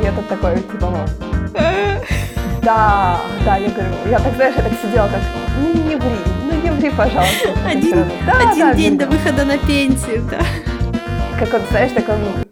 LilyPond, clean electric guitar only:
\new Staff \with { instrumentName = "Clean electric guitar" } { \time 4/4 \key f \mixolydian \tempo 4 = 116 <a ees' g' c''>8 r16 <a ees' g' d''>16 r8 <a ees' g' c''>16 <a ees' g' d''>16 r16 <a ees' g' c''>8 r8 <a ees' g' c''>8 r16 | r8 <b f' ais' d''>8 r8 <b f' ais' d''>8 r8 <b f' ais' d''>8 r8 <b f' ais' d''>8 | <b f' ais' d''>8 r16 <b f' ais' f''>16 r8 <b f' ais' d''>16 <b f' ais' f''>16 r16 <b f' ais' d''>8 r8 <b f' ais' d''>8 r16 | r8 <c' g' a' ees''>8 r8 <c' g' a' ees''>8 r8 <c' g' a' ees''>8 r8 <c' g' a' ees''>8 |
<c' g' a' ees''>8 r16 <c' g' a' f''>16 r8 <c' g' a' ees''>16 <c' g' a' f''>16 r16 <c' g' a' ees''>8 r8 <c' g' a' ees''>8 r16 | r8 <b f' ais' d''>8 r8 <b f' ais' d''>8 r8 <b f' ais' d''>8 r8 <b f' ais' d''>8 | }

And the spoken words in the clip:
этот такой, типа, мол, да, да, я говорю, я так, знаешь, я так сидела, так, ну не ври, ну не ври, пожалуйста. Один, да, один да, день вернемся. до выхода на пенсию, да как он, знаешь, так он,